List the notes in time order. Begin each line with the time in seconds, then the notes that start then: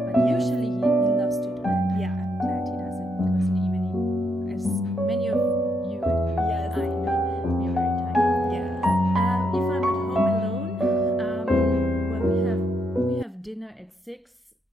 Already playing: A#2 C#4 E4 C#5 D5
0.14 B2 E5
0.83 B3 D4 D5
1.64 F#2 G5
2.40 B3 D4 F#5
3.19 F#2
3.93 A#3 F#4
4.65 G2
4.98 C#5
5.33 B3 B4 D5
6.03 E2 E5
6.38 F#5
6.76 C#4 G4
7.07 G5
7.44 F2
7.76 F#5
8.15 B3 G#4 G#5
8.83 F#2 A#5
9.15 B5
9.53 C#4 F#4
9.83 C#6
10.16 G2 E5
10.81 B3 F#4 D5
11.48 E2 G3 C4 E4 C5
12.20 F#2 F#3 C#4 E4 A#4
12.96 B2 B4